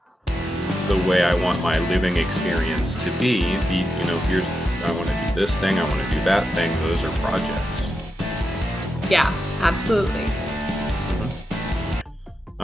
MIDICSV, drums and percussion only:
0, 0, Header, 1, 2, 480
1, 0, Start_track
1, 0, Key_signature, 1, "minor"
1, 0, Tempo, 416378
1, 323, Time_signature, 4, 2, 24, 8
1, 8011, Key_signature, 1, "minor"
1, 13849, End_track
2, 0, Start_track
2, 0, Title_t, "Drums"
2, 320, Note_on_c, 9, 36, 102
2, 322, Note_on_c, 9, 46, 60
2, 436, Note_off_c, 9, 36, 0
2, 437, Note_off_c, 9, 46, 0
2, 801, Note_on_c, 9, 46, 59
2, 803, Note_on_c, 9, 38, 116
2, 916, Note_off_c, 9, 46, 0
2, 918, Note_off_c, 9, 38, 0
2, 1043, Note_on_c, 9, 36, 99
2, 1158, Note_off_c, 9, 36, 0
2, 1285, Note_on_c, 9, 46, 63
2, 1400, Note_off_c, 9, 46, 0
2, 1524, Note_on_c, 9, 36, 106
2, 1639, Note_off_c, 9, 36, 0
2, 1762, Note_on_c, 9, 46, 58
2, 1765, Note_on_c, 9, 38, 111
2, 1878, Note_off_c, 9, 46, 0
2, 1880, Note_off_c, 9, 38, 0
2, 2007, Note_on_c, 9, 36, 105
2, 2122, Note_off_c, 9, 36, 0
2, 2248, Note_on_c, 9, 36, 100
2, 2250, Note_on_c, 9, 46, 62
2, 2363, Note_off_c, 9, 36, 0
2, 2365, Note_off_c, 9, 46, 0
2, 2487, Note_on_c, 9, 36, 107
2, 2602, Note_off_c, 9, 36, 0
2, 2722, Note_on_c, 9, 46, 56
2, 2725, Note_on_c, 9, 38, 118
2, 2837, Note_off_c, 9, 46, 0
2, 2840, Note_off_c, 9, 38, 0
2, 2967, Note_on_c, 9, 36, 104
2, 3083, Note_off_c, 9, 36, 0
2, 3208, Note_on_c, 9, 36, 97
2, 3208, Note_on_c, 9, 46, 58
2, 3323, Note_off_c, 9, 36, 0
2, 3323, Note_off_c, 9, 46, 0
2, 3688, Note_on_c, 9, 46, 54
2, 3690, Note_on_c, 9, 38, 104
2, 3803, Note_off_c, 9, 46, 0
2, 3806, Note_off_c, 9, 38, 0
2, 3932, Note_on_c, 9, 36, 105
2, 4047, Note_off_c, 9, 36, 0
2, 4172, Note_on_c, 9, 36, 109
2, 4180, Note_on_c, 9, 46, 57
2, 4288, Note_off_c, 9, 36, 0
2, 4295, Note_off_c, 9, 46, 0
2, 4657, Note_on_c, 9, 46, 58
2, 4659, Note_on_c, 9, 38, 111
2, 4772, Note_off_c, 9, 46, 0
2, 4775, Note_off_c, 9, 38, 0
2, 4892, Note_on_c, 9, 36, 97
2, 5007, Note_off_c, 9, 36, 0
2, 5130, Note_on_c, 9, 46, 64
2, 5245, Note_off_c, 9, 46, 0
2, 5372, Note_on_c, 9, 36, 108
2, 5487, Note_off_c, 9, 36, 0
2, 5614, Note_on_c, 9, 46, 64
2, 5616, Note_on_c, 9, 38, 109
2, 5729, Note_off_c, 9, 46, 0
2, 5732, Note_off_c, 9, 38, 0
2, 5853, Note_on_c, 9, 36, 103
2, 5968, Note_off_c, 9, 36, 0
2, 6088, Note_on_c, 9, 46, 61
2, 6091, Note_on_c, 9, 36, 100
2, 6203, Note_off_c, 9, 46, 0
2, 6206, Note_off_c, 9, 36, 0
2, 6331, Note_on_c, 9, 36, 104
2, 6446, Note_off_c, 9, 36, 0
2, 6566, Note_on_c, 9, 46, 61
2, 6569, Note_on_c, 9, 38, 101
2, 6682, Note_off_c, 9, 46, 0
2, 6684, Note_off_c, 9, 38, 0
2, 6810, Note_on_c, 9, 36, 105
2, 6925, Note_off_c, 9, 36, 0
2, 7050, Note_on_c, 9, 46, 59
2, 7052, Note_on_c, 9, 36, 112
2, 7165, Note_off_c, 9, 46, 0
2, 7167, Note_off_c, 9, 36, 0
2, 7531, Note_on_c, 9, 38, 59
2, 7647, Note_off_c, 9, 38, 0
2, 7769, Note_on_c, 9, 45, 89
2, 7884, Note_off_c, 9, 45, 0
2, 7895, Note_on_c, 9, 43, 87
2, 8010, Note_off_c, 9, 43, 0
2, 8013, Note_on_c, 9, 36, 98
2, 8013, Note_on_c, 9, 49, 93
2, 8128, Note_off_c, 9, 49, 0
2, 8129, Note_off_c, 9, 36, 0
2, 8254, Note_on_c, 9, 36, 105
2, 8257, Note_on_c, 9, 51, 66
2, 8370, Note_off_c, 9, 36, 0
2, 8372, Note_off_c, 9, 51, 0
2, 8496, Note_on_c, 9, 51, 87
2, 8498, Note_on_c, 9, 38, 106
2, 8611, Note_off_c, 9, 51, 0
2, 8614, Note_off_c, 9, 38, 0
2, 8733, Note_on_c, 9, 36, 90
2, 8736, Note_on_c, 9, 51, 67
2, 8849, Note_off_c, 9, 36, 0
2, 8851, Note_off_c, 9, 51, 0
2, 8974, Note_on_c, 9, 36, 83
2, 8974, Note_on_c, 9, 51, 91
2, 9089, Note_off_c, 9, 36, 0
2, 9089, Note_off_c, 9, 51, 0
2, 9215, Note_on_c, 9, 51, 69
2, 9330, Note_off_c, 9, 51, 0
2, 9453, Note_on_c, 9, 51, 91
2, 9455, Note_on_c, 9, 38, 104
2, 9568, Note_off_c, 9, 51, 0
2, 9570, Note_off_c, 9, 38, 0
2, 9693, Note_on_c, 9, 36, 104
2, 9700, Note_on_c, 9, 51, 73
2, 9809, Note_off_c, 9, 36, 0
2, 9816, Note_off_c, 9, 51, 0
2, 9932, Note_on_c, 9, 36, 105
2, 9932, Note_on_c, 9, 51, 89
2, 10047, Note_off_c, 9, 36, 0
2, 10047, Note_off_c, 9, 51, 0
2, 10173, Note_on_c, 9, 51, 68
2, 10288, Note_off_c, 9, 51, 0
2, 10414, Note_on_c, 9, 51, 91
2, 10416, Note_on_c, 9, 38, 113
2, 10529, Note_off_c, 9, 51, 0
2, 10532, Note_off_c, 9, 38, 0
2, 10648, Note_on_c, 9, 51, 56
2, 10649, Note_on_c, 9, 36, 98
2, 10764, Note_off_c, 9, 36, 0
2, 10764, Note_off_c, 9, 51, 0
2, 10884, Note_on_c, 9, 51, 82
2, 10999, Note_off_c, 9, 51, 0
2, 11125, Note_on_c, 9, 51, 66
2, 11127, Note_on_c, 9, 36, 98
2, 11240, Note_off_c, 9, 51, 0
2, 11242, Note_off_c, 9, 36, 0
2, 11365, Note_on_c, 9, 51, 88
2, 11368, Note_on_c, 9, 38, 108
2, 11481, Note_off_c, 9, 51, 0
2, 11483, Note_off_c, 9, 38, 0
2, 11607, Note_on_c, 9, 36, 101
2, 11611, Note_on_c, 9, 51, 63
2, 11722, Note_off_c, 9, 36, 0
2, 11726, Note_off_c, 9, 51, 0
2, 11841, Note_on_c, 9, 51, 82
2, 11844, Note_on_c, 9, 36, 101
2, 11956, Note_off_c, 9, 51, 0
2, 11959, Note_off_c, 9, 36, 0
2, 12081, Note_on_c, 9, 51, 61
2, 12196, Note_off_c, 9, 51, 0
2, 12320, Note_on_c, 9, 51, 82
2, 12323, Note_on_c, 9, 38, 113
2, 12436, Note_off_c, 9, 51, 0
2, 12438, Note_off_c, 9, 38, 0
2, 12557, Note_on_c, 9, 51, 63
2, 12559, Note_on_c, 9, 36, 93
2, 12672, Note_off_c, 9, 51, 0
2, 12674, Note_off_c, 9, 36, 0
2, 12797, Note_on_c, 9, 51, 91
2, 12798, Note_on_c, 9, 36, 90
2, 12912, Note_off_c, 9, 51, 0
2, 12913, Note_off_c, 9, 36, 0
2, 13035, Note_on_c, 9, 51, 69
2, 13150, Note_off_c, 9, 51, 0
2, 13269, Note_on_c, 9, 51, 88
2, 13272, Note_on_c, 9, 38, 106
2, 13385, Note_off_c, 9, 51, 0
2, 13387, Note_off_c, 9, 38, 0
2, 13506, Note_on_c, 9, 51, 66
2, 13510, Note_on_c, 9, 36, 97
2, 13621, Note_off_c, 9, 51, 0
2, 13626, Note_off_c, 9, 36, 0
2, 13747, Note_on_c, 9, 51, 91
2, 13750, Note_on_c, 9, 36, 100
2, 13849, Note_off_c, 9, 36, 0
2, 13849, Note_off_c, 9, 51, 0
2, 13849, End_track
0, 0, End_of_file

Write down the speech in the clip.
the way I want my living experience to be the you know here's I want to do this thing I want to do that thing those are projects yeah absolutely mm-hmm.